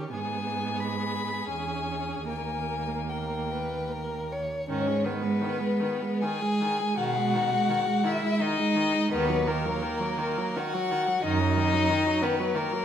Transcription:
0.00 0.14 D#3 medium
0.13 1.49 G#2 soft
0.13 1.46 B3 soft
0.13 2.25 G#4 soft
0.13 0.81 G#5 medium
0.80 1.48 B5 medium
1.48 2.27 E2 soft
1.48 2.24 C#4 soft
1.48 2.26 G#5 medium
2.27 4.45 D#2 soft
2.27 4.45 A#3 soft
2.27 2.99 A#4 soft
2.27 3.10 G#5 medium
3.09 3.53 A#4 soft
3.09 4.31 G5 soft
3.51 3.94 B4 soft
3.92 4.33 A#4 soft
4.32 4.68 C#5 soft
4.69 5.29 G#2 medium
4.69 4.89 D#3 medium
4.69 5.07 C#4 medium
4.69 5.06 C#5 medium
4.88 5.06 G#3 soft
5.05 5.24 D#3 soft
5.05 6.24 B3 medium
5.05 6.22 B4 medium
5.22 5.43 G#3 soft
5.41 5.61 D#3 soft
5.60 5.82 G#3 soft
5.80 6.03 D#3 soft
6.02 6.24 G#3 soft
6.22 6.43 D#3 soft
6.22 6.97 G#4 medium
6.22 6.99 G#5 medium
6.41 6.62 G#3 soft
6.61 6.81 D#3 soft
6.79 6.97 G#3 soft
6.97 7.58 B2 medium
6.97 7.18 D#3 medium
6.97 8.06 F#4 medium
6.97 8.08 F#5 medium
7.16 7.36 G#3 soft
7.34 7.52 D#3 soft
7.51 7.70 G#3 soft
7.69 7.87 D#3 soft
7.86 8.05 G#3 medium
8.04 8.24 D#3 medium
8.04 8.42 E4 medium
8.04 8.43 E5 medium
8.23 8.42 G#3 medium
8.41 8.60 D#3 medium
8.41 9.12 D#4 medium
8.41 9.12 D#5 medium
8.59 8.77 G#3 soft
8.76 8.95 D#3 medium
8.94 9.10 G#3 soft
9.11 9.70 D#2 medium
9.11 9.31 D#3 medium
9.11 9.50 B3 medium
9.11 9.49 B4 medium
9.29 9.49 F#3 medium
9.47 9.67 D#3 medium
9.47 10.59 A#3 medium
9.47 10.59 A#4 medium
9.65 9.84 F#3 medium
9.82 10.01 D#3 medium
10.00 10.19 F#3 medium
10.18 10.39 D#3 medium
10.37 10.58 F#3 medium
10.56 10.75 D#3 medium
10.56 11.25 F#4 medium
10.56 11.24 F#5 medium
10.74 10.93 F#3 medium
10.91 11.09 D#3 medium
11.07 11.23 F#3 medium
11.23 11.79 F#2 medium
11.23 11.42 D#3 medium
11.23 12.23 D#4 medium
11.23 12.25 D#5 medium
11.40 11.58 F#3 medium
11.56 11.74 D#3 medium
11.73 11.92 F#3 medium
11.90 12.08 D#3 medium
12.06 12.24 F#3 medium
12.22 12.41 D#3 medium
12.22 12.56 B3 medium
12.22 12.58 B4 medium
12.40 12.57 F#3 medium
12.54 12.74 D#3 medium
12.54 12.85 A#3 medium
12.54 12.85 A#4 medium
12.72 12.85 F#3 medium

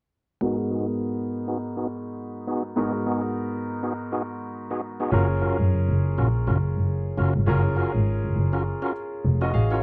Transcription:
0.41 2.73 G#2 medium
0.41 0.57 B3 medium
0.41 2.73 B3 medium
0.41 0.57 D#4 medium
0.41 2.73 D#4 medium
0.41 0.57 F#4 medium
0.41 2.73 F#4 medium
0.41 0.57 G#4 loud
0.41 2.74 A#4 medium
0.71 0.87 B3 medium
0.71 0.87 D#4 medium
0.71 0.87 F#4 medium
0.71 0.87 G#4 medium
1.47 1.58 B3 medium
1.47 1.58 D#4 medium
1.47 1.58 F#4 medium
1.47 1.58 G#4 medium
1.77 1.87 B3 medium
1.77 1.87 D#4 medium
1.77 1.87 F#4 medium
1.77 1.87 G#4 medium
2.47 2.63 B3 medium
2.47 2.63 D#4 medium
2.47 2.63 F#4 medium
2.47 2.63 G#4 medium
2.76 5.08 G#2 medium
2.76 2.93 B3 medium
2.76 5.08 B3 medium
2.76 2.93 D#4 medium
2.76 5.08 D#4 medium
2.76 2.93 F#4 medium
2.76 5.09 F#4 medium
2.76 2.93 G#4 loud
2.76 5.09 A#4 medium
3.06 3.22 B3 medium
3.06 3.22 D#4 medium
3.06 3.22 F#4 medium
3.06 3.22 G#4 medium
3.83 3.93 B3 medium
3.83 3.93 D#4 medium
3.83 3.93 F#4 medium
3.83 3.93 G#4 medium
4.12 4.22 B3 medium
4.12 4.22 D#4 medium
4.12 4.23 F#4 medium
4.12 4.23 G#4 medium
4.71 4.81 B3 medium
4.71 4.81 D#4 medium
4.71 4.81 F#4 medium
4.71 4.81 G#4 medium
5.00 5.11 B3 medium
5.00 5.11 D#4 medium
5.00 5.11 F#4 medium
5.00 5.11 G#4 medium
5.11 5.27 F#1 medium
5.11 7.43 C#4 medium
5.11 5.28 C#4 medium
5.11 5.28 F4 medium
5.11 7.43 F4 medium
5.11 5.28 F#4 medium
5.11 7.44 G#4 medium
5.11 5.28 A#4 loud
5.11 7.44 A#4 medium
5.41 5.55 F#2 soft
5.41 5.57 C#4 medium
5.41 5.57 F4 medium
5.41 5.57 F#4 medium
5.41 5.57 A#4 medium
5.59 5.69 F#2 medium
5.71 5.84 F#1 soft
5.89 5.98 F#1 medium
6.18 6.28 A#1 medium
6.18 6.28 C#4 medium
6.18 6.28 F4 medium
6.18 6.28 F#4 medium
6.18 6.29 A#4 medium
6.47 6.57 F#1 medium
6.47 6.58 C#4 medium
6.47 6.58 F4 medium
6.47 6.58 F#4 medium
6.47 6.58 A#4 medium
6.77 6.87 F#1 medium
7.17 7.33 F#1 medium
7.17 7.33 C#4 medium
7.17 7.34 F4 medium
7.17 7.34 F#4 medium
7.17 7.34 A#4 medium
7.36 7.45 G1 medium
7.46 7.62 F#1 medium
7.46 9.78 C#4 medium
7.46 7.63 C#4 medium
7.46 7.63 F4 medium
7.46 8.91 F4 medium
7.46 7.63 F#4 medium
7.46 8.92 G#4 medium
7.46 7.63 A#4 loud
7.46 8.92 A#4 medium
7.76 7.92 C#4 medium
7.76 7.92 F4 medium
7.76 7.92 F#4 medium
7.76 7.93 A#4 medium
7.95 8.04 G#1 medium
8.24 8.33 F#1 soft
8.36 8.50 F#1 medium
8.53 8.63 C#4 medium
8.53 8.63 F4 medium
8.53 8.64 F#4 medium
8.53 8.64 A#4 medium
8.82 8.93 C#4 medium
8.82 8.93 F4 medium
8.82 8.93 F#4 medium
8.82 8.93 A#4 medium
9.24 9.39 F1 medium
9.41 9.52 C#4 medium
9.41 9.52 F4 medium
9.41 9.52 F#4 medium
9.41 9.53 F#4 medium
9.41 9.52 A#4 medium
9.41 9.53 D#5 medium
9.54 9.68 A1 medium
9.54 9.71 G#4 medium
9.54 9.70 F5 medium
9.71 9.81 C#4 medium
9.71 9.81 F4 medium
9.71 9.82 F4 medium
9.71 9.81 F#4 medium
9.71 9.81 A#4 medium
9.71 9.82 C#5 medium

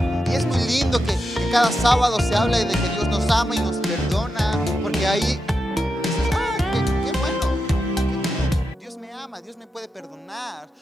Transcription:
0.00 0.21 C4 medium
0.00 0.21 D#4 medium
0.00 0.21 F4 medium
0.00 0.50 F4 medium
0.00 0.21 A4 medium
0.13 0.23 F2 medium
0.26 0.36 F2 loud
0.26 0.69 C4 medium
0.26 0.69 D#4 medium
0.26 0.69 F4 medium
0.26 0.69 A4 medium
0.26 mid tom medium
0.40 mid tom medium
0.54 0.64 F2 loud
0.54 mid tom medium
0.81 0.91 F2 loud
0.81 floor tom medium
0.95 floor tom medium
1.09 1.19 A#1 loud
1.09 3.00 C3 medium
1.09 5.45 F3 medium
1.09 1.65 A#3 medium
1.09 3.00 A#3 medium
1.09 1.65 C4 medium
1.09 1.65 F4 medium
1.09 5.45 F4 medium
1.09 1.16 A4 loud
1.09 1.65 A#4 medium
1.09 1.23 A#5 loud
1.09 kick loud
1.09 crash medium
1.36 1.46 A#1 loud
1.36 1.51 F4 medium
1.36 1.91 A#4 loud
1.64 1.78 F3 medium
1.64 snare loud
1.78 1.88 A#1 loud
1.91 2.01 A#1 medium
1.91 1.99 A4 medium
1.91 2.06 A#5 medium
1.91 kick medium
2.19 2.29 A#1 loud
2.19 2.76 A#3 medium
2.19 2.76 C4 medium
2.19 2.73 F4 medium
2.19 2.76 F4 medium
2.19 2.76 A#4 medium
2.19 kick medium
2.33 2.43 A#2 loud
2.33 mid tom medium
2.46 2.56 A#1 loud
2.74 2.84 A#1 loud
2.74 3.12 F4 medium
2.74 2.88 A#5 medium
2.74 snare loud
3.01 3.31 D2 medium
3.01 5.47 D3 medium
3.01 3.90 A3 medium
3.01 5.47 A3 medium
3.01 3.90 D4 medium
3.01 3.90 F4 medium
3.01 3.16 F4 medium
3.01 3.90 A4 medium
3.29 3.43 F3 medium
3.29 kick loud
3.29 closed hi-hat medium
3.57 3.67 D2 loud
3.57 3.71 A5 medium
3.57 closed hi-hat medium
3.84 3.98 F4 medium
3.84 snare loud
3.84 closed hi-hat medium
3.98 4.08 D2 loud
4.12 4.22 D2 loud
4.12 4.26 F3 medium
4.12 kick loud
4.12 closed hi-hat medium
4.39 4.49 D2 loud
4.39 4.96 A3 medium
4.39 4.96 D4 medium
4.39 4.96 F4 medium
4.39 4.96 A4 loud
4.39 4.53 A5 loud
4.39 kick medium
4.39 closed hi-hat medium
4.53 4.63 D3 loud
4.53 mid tom medium
4.67 4.77 D2 loud
4.67 4.81 F4 medium
4.67 closed hi-hat medium
4.94 5.04 D2 loud
4.94 5.08 F3 medium
4.94 snare loud
4.94 closed hi-hat medium
5.22 5.32 D2 medium
5.22 5.36 A5 medium
5.22 closed hi-hat medium
5.49 5.59 C2 loud
5.49 8.75 C3 medium
5.49 8.75 E3 medium
5.49 6.06 G3 medium
5.49 8.75 G3 medium
5.49 6.06 C4 medium
5.49 6.06 E4 medium
5.49 8.75 E4 medium
5.49 6.06 G4 medium
5.49 5.76 A4 medium
5.49 5.63 G5 loud
5.49 kick loud
5.49 closed hi-hat medium
5.77 5.87 C2 loud
5.77 5.91 E4 medium
5.77 6.24 A#4 medium
5.77 closed hi-hat medium
6.04 6.18 E3 medium
6.04 snare loud
6.04 closed hi-hat medium
6.18 6.28 C2 loud
6.25 6.31 A#4 medium
6.32 6.42 C2 medium
6.32 6.59 A4 medium
6.32 6.46 G5 medium
6.32 kick medium
6.32 closed hi-hat medium
6.59 6.69 C2 loud
6.59 7.16 G3 medium
6.59 7.16 C4 medium
6.59 7.16 E4 medium
6.59 7.16 G4 medium
6.59 7.10 G4 medium
6.59 kick medium
6.59 closed hi-hat medium
6.73 6.83 C3 medium
6.73 mid tom loud
6.87 6.97 C2 loud
6.87 closed hi-hat medium
7.14 7.24 C2 loud
7.14 7.53 C5 loud
7.14 7.28 G5 loud
7.14 snare loud
7.14 closed hi-hat medium
7.42 7.52 C2 loud
7.42 7.56 E4 medium
7.42 closed hi-hat medium
7.69 7.79 C2 loud
7.69 7.83 E3 loud
7.69 8.26 G3 medium
7.69 8.26 C4 medium
7.69 8.26 E4 medium
7.69 8.26 G4 loud
7.69 kick loud
7.69 closed hi-hat medium
7.97 8.07 C2 loud
7.97 8.11 G5 medium
7.97 closed hi-hat medium
8.24 8.39 E4 medium
8.24 snare loud
8.24 closed hi-hat medium
8.38 8.48 C2 loud
8.52 8.62 C2 loud
8.52 8.66 E3 medium
8.52 kick loud
8.52 closed hi-hat medium

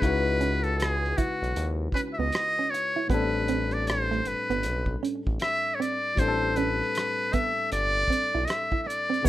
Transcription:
0.00 1.14 C#2 loud
0.00 3.04 C#3 medium
0.00 3.05 G#3 soft
0.00 3.06 D#4 soft
0.00 3.06 E4 medium
0.00 0.65 B4 medium
0.00 kick loud
0.00 closed hi-hat medium
0.05 3.07 F#4 medium
0.05 3.08 B4 medium
0.41 0.60 C#4 medium
0.41 closed hi-hat medium
0.63 0.79 A4 medium
0.63 closed hi-hat soft
0.78 1.19 G#4 medium
0.78 closed hi-hat medium
0.82 cross-stick loud
1.05 cross-stick soft
1.17 1.28 B1 soft
1.17 1.37 E4 medium
1.17 1.70 F#4 medium
1.17 kick medium
1.17 closed hi-hat medium
1.42 1.54 B1 medium
1.42 closed hi-hat soft
1.56 1.88 D#2 loud
1.56 muted hollow-body jazz guitar stroke soft
1.56 closed hi-hat medium
1.92 2.14 C#4 medium
1.92 2.01 B4 medium
1.92 kick medium
1.97 closed hi-hat medium
2.13 2.20 E5 medium
2.18 2.31 C#2 medium
2.18 2.31 B3 medium
2.18 2.72 D#5 medium
2.32 cross-stick loud
2.32 closed hi-hat medium
2.59 2.70 C#4 medium
2.70 3.09 C#5 medium
2.70 muted hollow-body jazz guitar stroke soft
2.74 closed hi-hat medium
2.96 3.08 E4 medium
3.08 4.21 A1 loud
3.08 6.12 A2 medium
3.08 6.13 G3 soft
3.08 3.30 B3 medium
3.08 6.14 C4 medium
3.08 3.75 B4 medium
3.08 kick loud
3.08 closed hi-hat medium
3.12 6.15 D4 medium
3.12 6.16 A4 medium
3.48 3.68 C4 medium
3.48 closed hi-hat medium
3.71 3.89 D5 medium
3.71 closed hi-hat soft
3.87 4.29 C5 medium
3.87 cross-stick loud
3.87 closed hi-hat medium
4.11 4.23 A3 medium
4.11 cross-stick soft
4.25 4.35 G1 soft
4.25 5.03 B4 medium
4.25 muted hollow-body jazz guitar stroke soft
4.25 closed hi-hat medium
4.50 4.66 G1 medium
4.50 4.62 B3 medium
4.50 closed hi-hat soft
4.63 4.96 B1 loud
4.63 closed hi-hat medium
4.86 kick medium
5.03 5.22 C#4 medium
5.03 closed hi-hat medium
5.27 5.39 A1 medium
5.27 kick medium
5.40 5.77 E5 medium
5.40 cross-stick loud
5.40 closed hi-hat medium
5.75 5.83 C#5 medium
5.80 5.99 C4 medium
5.80 6.21 D5 medium
5.80 closed hi-hat medium
6.15 6.82 A1 loud
6.15 9.20 A2 medium
6.15 9.21 G3 medium
6.15 9.22 C4 soft
6.15 kick loud
6.15 closed hi-hat medium
6.19 9.22 D4 soft
6.19 6.27 A4 medium
6.19 6.58 C5 medium
6.28 9.26 A4 medium
6.56 6.76 C#4 medium
6.56 7.35 B4 medium
6.56 closed hi-hat medium
6.82 cross-stick soft
6.95 cross-stick loud
6.95 closed hi-hat medium
7.33 7.53 B3 medium
7.33 7.72 E5 medium
7.33 kick medium
7.33 closed hi-hat medium
7.72 8.04 G1 loud
7.72 8.46 D5 loud
7.72 muted hollow-body jazz guitar stroke soft
7.72 closed hi-hat medium
8.08 8.30 C4 medium
8.08 kick medium
8.12 closed hi-hat medium
8.35 8.46 B1 medium
8.35 8.46 E4 medium
8.45 8.50 D#5 medium
8.45 8.82 E5 medium
8.45 closed hi-hat medium
8.50 cross-stick loud
8.72 8.84 E4 medium
8.72 kick medium
8.82 8.89 E5 medium
8.86 9.27 D5 medium
8.86 muted hollow-body jazz guitar stroke soft
8.86 closed hi-hat medium
9.10 9.22 C4 medium
9.14 closed hi-hat soft
9.23 9.29 C#2 loud
9.23 9.29 C#3 medium
9.23 9.29 G#3 soft
9.23 9.29 B3 medium
9.23 9.29 D#4 soft
9.23 9.29 C#5 medium
9.23 kick loud

